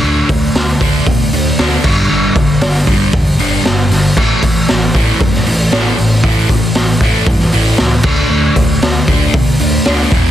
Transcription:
<<
  \new Staff \with { instrumentName = "Distorted electric guitar" } { \clef bass \time 4/4 \key d \major \tempo 4 = 116 <d a d'>8 <d a>8 <d a>8 <d a d'>8 <d a>8 <d a>8 <d a d'>8 <g, d g>8 | <g, d g>8 <g, d>8 <g, d>8 <g, d g>8 <g, d>8 <g, d g>8 <g, d>8 <g, d>8 | <a, e a>8 <a, e>8 <a, e>8 <a, e a>8 <a, e>8 <a, e>8 <a, e a>8 <a, e>8 | <a, e a>8 <a, e>8 <a, e>8 <a, e a>8 <a, e>8 <a, e a>8 <a, e>8 <d a d'>8 |
<d a d'>8 <d a>8 <d a>8 <d a d'>8 <d a>8 <d a>8 <d a d'>8 <e, b, e>8 | }
  \new Staff \with { instrumentName = "Picked electric bass" } { \clef bass \time 4/4 \key d \major d,8 d,8 d,8 d,8 b,8 d,8 d,8 g,,8 | g,,8 g,,8 g,,8 g,,8 e,8 g,,8 g,,8 g,,8 | a,,8 a,,8 a,,8 a,,8 g,8 a,,8 a,,8 a,,8 | a,,8 a,,8 a,,8 a,,8 g,8 a,,8 cis,8 d,8 |
d,8 d,8 d,8 d,8 b,8 d,8 d,8 e,,8 | }
  \new DrumStaff \with { instrumentName = "Drums" } \drummode { \time 4/4 r8 <hho bd>8 <hho sn>8 <hho bd>8 <hho bd>8 hho8 <hho sn>8 <cymc bd>8 | r8 <hho bd>8 <hho sn>8 <hho bd>8 <hho bd>8 hho8 <hho sn>8 <hho sn>8 | <cymc bd>8 <hho bd>8 <hho sn>8 <hho bd>8 <hho bd>16 sn16 hho8 <hho sn>8 hho8 | <hho bd>8 <hho bd>8 <hho sn>8 <hho bd>8 <hho bd>16 sn16 hho8 <hho sn>8 <cymc bd>8 |
r8 <hho bd>8 <hho sn>8 <hho bd>8 <hho bd>8 hho8 <hho sn>8 <hho bd>8 | }
>>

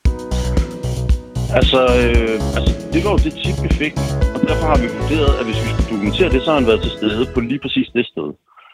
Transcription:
<<
  \new Staff \with { instrumentName = "String machine" } { \time 4/4 \key b \mixolydian \tempo 4 = 115 << { r1 | r1 | e'''1~ | e'''1 | } \\ { r1 | r1 | <a' cis'' b''>1 | <gis' e'' b''>1 | } >> }
  \new Staff \with { instrumentName = "Electric grand piano" } { \time 4/4 \key b \mixolydian r1 | r1 | b'8 b'4 fis'8 fis'4. r8 | b'8 b'16 a'16 b'4 gis'8. a'16 e'8. r16 | }
  \new Staff \with { instrumentName = "Grand piano" } { \time 4/4 \key b \mixolydian <fis b dis' b'>2.~ <fis b dis' b'>8 <fis b dis' b'>8 | <gis cis' e' cis''>2.~ <gis cis' e' cis''>8 <gis cis' e' cis''>8 | <a cis' e' b'>2.~ <a cis' e' b'>8 <a cis' e' b'>8 | <gis b e' b'>2.~ <gis b e' b'>8 <gis b e' b'>8 | }
  \new Staff \with { instrumentName = "Analog synth bass" } { \clef bass \time 4/4 \key b \mixolydian r8 b,,16 b,,16 r8 b,,16 b,,16 r8 b,,16 b,,16 r8 b,,16 b,,16 | r8 cis,16 cis,16 r8 cis,16 cis,16 r8 cis,16 cis,16 r8 cis,16 cis,16 | r8 a,,16 a,,16 r8 a,,16 a,,16 r8 a,,16 a,,16 r8 a,,16 a,,16 | r8 e,,16 e,,16 r8 e,,16 e,,16 r8 e,,16 e,,16 r8 e,,16 e,,16 | }
  \new DrumStaff \with { instrumentName = "Drums" } \drummode { \time 4/4 <hh bd>16 hh16 hho16 hh16 <hh bd sn>16 hh16 hho16 hh16 <hh bd>8 hho16 hh16 <hh bd sn>16 hh16 hho16 hh16 | <hh bd>16 hho16 hho16 hh16 <hh bd sn>16 hh16 hho16 hh16 <hh bd sn>16 hh16 hho16 hh16 <hh bd sn>16 hh16 hho16 hh16 | <hh bd>16 hh16 hho16 hh16 <hh bd sn>16 hh16 hho16 hh16 <hh bd>8 hho16 hh16 <hh bd sn>16 hh16 hho16 hh16 | <hh bd>16 hho16 hho16 hh16 <hh bd sn>16 hh16 hho16 hh16 <hh bd sn>16 hh16 hho16 hh16 <hh bd sn>16 hh16 hho16 hh16 | }
>>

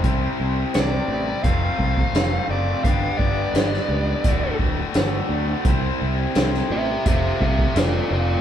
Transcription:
<<
  \new Staff \with { instrumentName = "Lead electric guitar" } { \time 4/4 \key c \lydian \tempo 4 = 85 r4 d''4 f''4. d''8 | f''8 d''2 r4. | r4. <g' e''>8 <g' e''>8 <g' e''>8 <f' d''>8 <f' d''>8 | }
  \new Staff \with { instrumentName = "Distorted electric guitar" } { \time 4/4 \key c \lydian <c g c' e' g' c''>2 <f, c f a c' f'>2 | <g, d g b d' g'>2 <d, a, d a fis'>2 | <c g c' e' g' c''>2 <f, c f a c' f'>2 | }
  \new Staff \with { instrumentName = "Overdriven electric guitar" } { \time 4/4 \key c \lydian <c g c' e' g' c''>4 <c g c' e' g' c''>8 <c' e' g' c''>8 <f, c f a c' f'>16 <f a c' f'>16 <f a c' f'>8 <f, c f a c' f'>8 <f a c' f'>16 <f a c' f'>16 | <g, d g b d' g'>4 <g, d g b d' g'>8 <g b d' g'>8 <d, a, d a fis'>16 <d a fis'>16 <a, d a fis'>8 <d, a, d a fis'>8 <a, d a fis'>16 <d a fis'>16 | <c g c' e' g' c''>4 <c g c' e' g' c''>8 <c' e' g' c''>8 <f, c f a c' f'>16 <f a c' f'>16 <f a c' f'>8 <f, c f a c' f'>8 <f a c' f'>16 <f a c' f'>16 | }
  \new Staff \with { instrumentName = "Fingered electric bass" } { \clef bass \time 4/4 \key c \lydian c,8 c,8 c,8 a,,8 f,,8 c,8 f,,8 fis,,8 | g,,8 g,,8 g,,8 cis,8 d,,8 d,,8 g,,8 d,8 | c,8 c,8 c,8 a,,8 f,,8 c,8 f,,8 f,,8 | }
  \new DrumStaff \with { instrumentName = "Drums" } \drummode { \time 4/4 <hh bd>4 <hh sn>4 <hh bd>8 bd16 bd16 <hh sn>4 | <hh bd>8 bd8 <hh sn>16 sn8. <hh bd>8 bd8 <hh sn>4 | <hh bd>4 <hh sn>16 sn8. <hh bd>8 bd16 bd16 <hh sn>4 | }
>>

